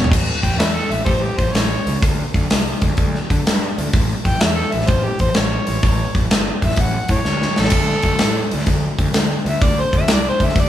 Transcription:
Already playing: E2 B2 C#5
0.04 floor tom
0.11 A1, kick, crash
0.43 A1 G5, kick, open hi-hat
0.56 E2 B4 C#5 E5, snare, open hi-hat
0.76 A4
0.91 A1 E5, open hi-hat
1.05 A1 G4 A4 C5, kick, open hi-hat
1.23 G4
1.38 A1 C5, kick, open hi-hat
1.53 A1 C#5, snare, open hi-hat
1.87 C#2, open hi-hat
2.02 D2, kick, open hi-hat
2.34 D2, kick, open hi-hat
2.50 C2, snare, open hi-hat
2.81 D2, kick, open hi-hat
2.97 D2, kick, open hi-hat
3.15 snare
3.30 D3, kick, open hi-hat
3.47 G2, snare, open hi-hat
3.78 D2, open hi-hat
3.93 A1, kick, open hi-hat
4.25 A1 G5, kick, open hi-hat
4.41 E2 E5, snare, open hi-hat
4.57 A4
4.72 A1 E5, open hi-hat
4.81 snare
4.87 A1 C5, kick, open hi-hat
5.04 G4
5.19 A1 C5, kick, open hi-hat
5.34 A1 C#5, snare, open hi-hat
5.67 A1, open hi-hat
5.83 A1, kick, open hi-hat
6.15 A1, kick, open hi-hat
6.30 G1, snare, open hi-hat
6.62 A1 E5, kick, open hi-hat
6.70 snare
6.76 A1, kick, open hi-hat
6.81 F#5
7.08 A2, kick, open hi-hat
7.12 C#5
7.25 D2, snare
7.42 snare
7.56 A1, snare
7.60 A4
7.65 snare
7.70 D2, kick, open hi-hat, crash
8.02 D2, kick, open hi-hat
8.19 A2, snare, open hi-hat
8.51 D2, open hi-hat
8.60 snare
8.66 D2, kick, open hi-hat
8.99 D2, kick, open hi-hat
9.13 D2, snare, open hi-hat
9.45 D2 E5, open hi-hat
9.62 D2 D5, kick, open hi-hat
9.80 C5
9.93 D2, kick, open hi-hat
9.97 E5
10.08 C2, snare, open hi-hat
10.13 D5
10.29 C5
10.40 D2, kick, open hi-hat
10.45 E5, snare
10.55 D2, kick, open hi-hat
10.61 D5

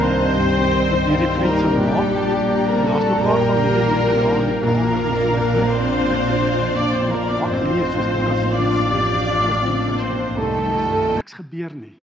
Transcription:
Already playing: C2 G2 D#3 G3 D4 G4 F5
0.00 C4 C5 D#5 C6
0.13 D#3
0.35 G2 D#5 G5
0.60 G4
0.73 D#5
0.84 G2
1.08 C4 D#4 F5 G5
1.32 D4
1.43 A#3 D#4 A#4 D#5 A#5
1.55 D#4
1.78 A#1 G3 D4 G4 D5 G5
2.02 G4
2.15 A5
2.25 A#2
2.49 D4 D5 A#5
2.67 A#3 A#4 A#5
2.72 C4
2.84 A3 A4 A5
2.95 D4
3.17 A#1 A#3 G4 A#4 G5 A#5
3.41 G4
3.54 G5
3.64 A#2
3.89 D4 F4 D5 G5
4.14 C4
4.27 D#4
4.38 D4
4.61 A#1 F3 A#3 D4 A#4 D5 F5 A#5
4.84 F4
4.99 F4
5.09 F2
5.34 D4
5.57 C4
5.68 C4 C5 C6
5.82 D4
6.05 F2
6.29 F4
6.53 F2
6.74 A#3 D4 D5 D6
6.92 C4 C5 C6
7.00 C4
7.10 A#3 A#4 A#5
7.23 D4
7.27 D4 D5 D6
7.44 A1 C4 F4 C5 F5 C6
7.70 F4
7.84 D4
7.94 A2
8.18 C4 D#4
8.42 A#3
8.53 D4 F4 D5 D6
8.66 C4
8.90 A1 G4
9.15 F4
9.27 F4
9.39 A2
9.62 C4
9.89 A#3
10.00 C4 D4 C5 C6
10.13 C4
10.36 C2 D#3 G3 A3 D#4 A4 D#5 G5 A5
10.63 D#4
10.76 F4
10.87 G2
11.11 A#2 D#4

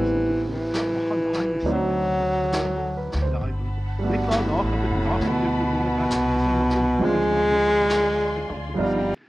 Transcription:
Already playing: A1 E3 G3 A3 B3 C4 E4
0.52 E3
0.73 snare, hi-hat pedal
1.33 snare
1.62 D2 F#3 A3 C4 D4 D#4, brush sweep
1.71 F#3
2.52 F#4, snare, hi-hat pedal
2.77 A4
2.97 B4
3.12 D2, snare
3.22 C5
3.41 G1 F#5 A5 B5, brush sweep
3.99 G3 A3
4.04 B3 D4
4.09 F#4
4.31 snare, hi-hat pedal
4.37 A2
4.62 A1
4.90 F#1
5.19 D2 A3 B3 E4, brush sweep, snare
5.28 B2
6.10 C2, snare, hi-hat pedal
6.70 snare
6.98 D2 F3 G#3 C4 F4 D5 G#5 C6, brush sweep
7.02 G#3 D4 F4
7.90 snare, hi-hat pedal
8.50 D2
8.74 G1 F3 G3 B3, brush sweep
8.78 D#4 F4 F5 G5 A#5
8.83 G3

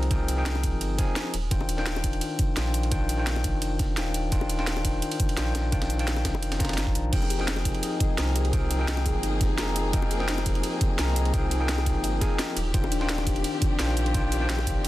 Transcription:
Already playing: C2 F3 C4 D#4 G#4 A#4 G5 A#5
0.03 ride
0.10 F3 C4 D#4 G#4 A#4 G5, kick, closed hi-hat, ride
0.28 closed hi-hat, ride
0.36 F3 C4 D#4 G#4 A#4 G5
0.46 snare, closed hi-hat, ride
0.55 high bongo
0.63 kick, closed hi-hat, ride
0.73 G1
0.81 closed hi-hat, ride
0.98 F3 C4 D#4 G#4 A#4 G#5, kick, snare, closed hi-hat, ride
1.16 snare, closed hi-hat, ride
1.34 D#1, closed hi-hat, ride
1.51 D#1 D#3 D4 F4 C5 G5, kick, closed hi-hat, ride
1.61 high bongo
1.69 closed hi-hat, ride
1.77 D#3 D4 F4 C5 G5, snare
1.86 snare, closed hi-hat, ride
1.96 high bongo
2.04 kick, closed hi-hat, ride
2.13 ride
2.21 closed hi-hat, ride
2.39 kick, closed hi-hat, ride
2.56 A#1 D#3 D4 F4 C5 G5, snare, closed hi-hat, ride
2.74 closed hi-hat, ride
2.83 ride
2.91 D#3 D4 F4 C5 G5, kick, closed hi-hat, ride
3.09 closed hi-hat, ride
3.17 D#3 D4 F4 C5 G5
3.27 snare, closed hi-hat, ride
3.36 high bongo
3.44 kick, closed hi-hat, ride
3.54 F1
3.62 closed hi-hat, ride
3.79 kick, snare, closed hi-hat, ride
3.96 D#1 D#3 D4 F4 C5 G5, snare, closed hi-hat, ride
4.14 closed hi-hat, ride
4.31 D#1 D#3 D4 F4 C5 G5, kick, closed hi-hat, ride
4.41 high bongo
4.49 closed hi-hat, ride
4.58 D#3 D4 F4 C5 G5, snare
4.67 snare, closed hi-hat, ride
4.77 high bongo
4.85 kick, closed hi-hat, ride
5.02 closed hi-hat, ride
5.11 ride
5.20 kick, closed hi-hat
5.29 ride
5.37 A#1 D#3 D4 F4 C5 G5, snare, closed hi-hat, ride
5.55 snare, closed hi-hat, ride
5.72 D#3 D4 F4 C5 G5, kick, closed hi-hat, ride
5.82 snare, ride
5.90 closed hi-hat
5.98 D#3 D4 F4 C5 G5, ride
6.07 snare, closed hi-hat, ride
6.16 high bongo
6.25 kick, snare, closed hi-hat, ride
6.34 F1, high bongo
6.43 closed hi-hat, ride
6.52 snare, ride
6.59 G1 D#3 D4 F4 C5 A#5, kick, snare, closed hi-hat, ride
6.65 snare, ride
6.69 snare, ride
6.73 snare, ride
6.77 snare, closed hi-hat, ride
6.87 kick
6.95 A#1, closed hi-hat, ride
7.12 F1 F3 A#3 C4 D#4 G#4 A#4 G5, kick, closed hi-hat, ride, crash
7.22 high bongo
7.30 G4, closed hi-hat, ride
7.38 F3 C4 D#4 G#4 A#4 G5, snare
7.48 snare, closed hi-hat, ride
7.56 high bongo
7.65 D#4, kick, closed hi-hat, ride
7.74 ride
7.83 D#5, closed hi-hat, ride
8.00 G#4, kick, closed hi-hat, ride
8.17 C2 F3 C4 D#4 G#4 A#4 A#5, snare, closed hi-hat, ride
8.35 G4, closed hi-hat, ride
8.45 ride
8.52 F3 C4 D#4 G#4 A#4 G5, kick, closed hi-hat, ride
8.71 D#4, closed hi-hat, ride
8.79 F3 C4 D#4 G#4 A#4 G5
8.88 D#5, snare, closed hi-hat, ride
8.97 high bongo
9.06 G#4, kick, closed hi-hat, ride
9.15 G1
9.23 D#4, closed hi-hat, ride
9.41 G4, kick, snare, closed hi-hat, ride
9.58 F1 F3 C4 D#4 G#4 A#4 A#5, snare, closed hi-hat, ride
9.76 D#4, closed hi-hat, ride
9.93 F1 F3 C4 D#4 G#4 A#4 D#5 G5, kick, closed hi-hat, ride
10.02 high bongo
10.11 G#4, closed hi-hat, ride
10.19 F3 C4 D#4 G#4 A#4 G5, snare
10.28 D#4, snare, closed hi-hat, ride
10.38 high bongo
10.46 G4, kick, closed hi-hat, ride
10.55 ride
10.63 closed hi-hat, ride
10.81 D#4, kick, closed hi-hat, ride
10.98 C2 F3 C4 D#4 G#4 A#4 D#5 A#5, snare, closed hi-hat, ride
11.16 G#4, closed hi-hat, ride
11.25 ride
11.33 F3 C4 D#4 G#4 A#4 G5, kick, closed hi-hat, ride
11.51 G4, closed hi-hat, ride
11.59 F3 C4 D#4 G#4 A#4 G5
11.69 snare, closed hi-hat, ride
11.78 high bongo
11.86 D#4, kick, closed hi-hat, ride
11.95 G1
12.04 D#5, closed hi-hat, ride
12.21 F3 C4 D#4 G#4 A#4 G#5, kick, snare, closed hi-hat, ride
12.39 D#4, snare, closed hi-hat, ride
12.56 D#1 F3 C4 D4 F4 G4, closed hi-hat, ride
12.73 D#1 D#3 D4 F4 C5 G5, kick, closed hi-hat, ride
12.84 high bongo
12.92 D4, closed hi-hat, ride
13.00 D#3 D4 F4 C5 G5, snare
13.09 D5, snare, closed hi-hat, ride
13.18 high bongo
13.27 G4, kick, closed hi-hat, ride
13.36 ride
13.44 D4, closed hi-hat, ride
13.62 F4, kick, closed hi-hat, ride
13.79 A#1 D#3 D4 F4 C5 G5, snare, closed hi-hat, ride
13.97 D4, closed hi-hat, ride
14.06 ride
14.14 D#3 D4 F4 C5 D5 G5, kick, closed hi-hat, ride
14.32 G4, closed hi-hat, ride
14.40 D#3 D4 F4 C5 G5
14.49 D4, snare, closed hi-hat, ride
14.59 high bongo
14.67 F4, kick, closed hi-hat, ride
14.76 F1

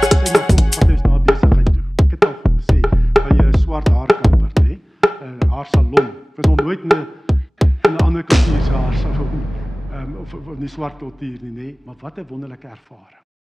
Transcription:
Already playing: G#1 G#4 C#5 F#5
0.03 cross-stick, maracas
0.11 kick, cross-stick, closed hi-hat
0.26 closed hi-hat, maracas
0.35 cross-stick, maracas
0.49 G#1, kick, closed hi-hat, maracas
0.58 G#1, closed hi-hat
0.72 closed hi-hat, maracas
0.82 F1, kick
1.05 F1
1.28 cross-stick
1.43 C2
1.52 F1
1.67 kick
1.99 kick
2.22 cross-stick
2.46 D#1
2.69 D#1, kick
2.84 cross-stick
2.93 D#1
3.16 cross-stick
3.31 A#1
3.40 G#1
3.54 kick
3.86 kick
4.10 cross-stick
4.24 G#1, kick
4.33 G#1
4.57 kick
5.03 cross-stick
5.42 kick
5.74 kick
5.97 cross-stick
6.44 kick
6.59 cross-stick
6.91 cross-stick
7.29 kick
7.61 kick
7.85 cross-stick
7.99 kick
8.31 kick, snare, clap, impact

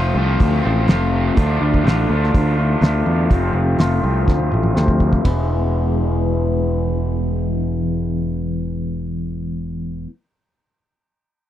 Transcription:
Already playing: F1 F3 A3 C4 F4
0.15 C2 F3 A3 C4 F4
0.40 D2, kick, open hi-hat
0.63 A1 F3 A3 C4 F4
0.88 F1 F2 C3 F3 A3 C4 F4, snare, open hi-hat
1.36 D2 D3 A3 D4 F4, kick, open hi-hat
1.60 D2 A3 D4 F4
1.74 kick
1.84 A1 D3 A3 D4 F4, snare, open hi-hat
2.09 D2 A3 D4 F4
2.24 snare
2.34 D2, kick, open hi-hat
2.57 A3 D4 F4
2.81 D2 D3 A3 D4 F4, snare, open hi-hat
3.06 E2
3.30 F1 F2 C3 F3 A3 C4 F4, kick, open hi-hat
3.53 F1 F3 A3 C4 F4
3.78 F1 F3 A3 C4 F4, snare, open hi-hat
4.01 C2 F3 A3 C4 F4
4.28 D2, kick, snare
4.39 high tom
4.50 A1 F3 A3 C4 F4, mid tom
4.63 mid tom
4.74 D2 F2 C3 F3 A3 C4 F4, snare
4.88 kick
5.00 kick
5.13 kick
5.21 E1 E3 G#3 B3, kick, ride
5.25 E4

